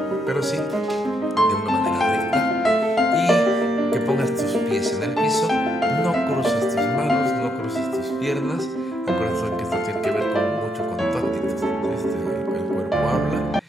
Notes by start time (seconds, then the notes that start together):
Already playing: G3 C#4 D#4 A#4 D#5
0.11 G3
0.27 A#4
0.42 C#4
0.57 D#4
0.73 G#3
0.88 G#4
1.05 C4
1.22 D#4
1.37 A3 C6
1.54 A4
1.68 C4 A5
1.86 F4
2.01 A3 G5
2.18 A4
2.33 C4 F5
2.51 F4
2.65 A3 E5
2.82 A4
2.97 C4 F5
3.13 F4
3.29 A#3 D5
3.46 G4
3.61 A#3
3.78 D4
3.92 A#3
4.09 G4
4.23 A#3
4.39 D4
4.55 A#3
4.71 G4
4.86 A#3
5.02 D4
5.17 A3 A5
5.34 A4
5.49 C4 G5
5.66 F4
5.82 A3 F5
5.98 A4
6.14 C4 E5
6.31 F4
6.45 A#3 D5
6.62 G4
6.77 D4 F5
6.95 F4
7.10 C4 F5
7.25 G4
7.43 C4
7.59 E4
7.75 C4 E5
7.93 G4
8.10 C4
8.25 E4
8.42 C4
8.58 G4
8.75 C4
8.91 E4
9.08 F2 F4 C5
9.30 A3 F4
9.52 A3 F4
9.72 A3 F4 A4 F5
9.95 A3 F4
10.04 G4 E5
10.14 A3 F4
10.21 E4 C5
10.35 A3 F4 D5
10.57 A3 F4
10.79 A3 F4
10.99 E2 E4 C#5
11.22 G3 A3 C#4
11.43 G3 A3 C#4
11.62 G3 A3 C#4 A4
11.83 G3 A3 C#4
12.04 G3 A3 C#4
12.25 G3 A3 C#4
12.47 G3 A3 C#4
12.69 G3 A3 C#4
12.92 D2 F4 D5
13.13 F3 A3 D4
13.33 F3 A3 D4
13.54 F3 A3 D4 D5 G5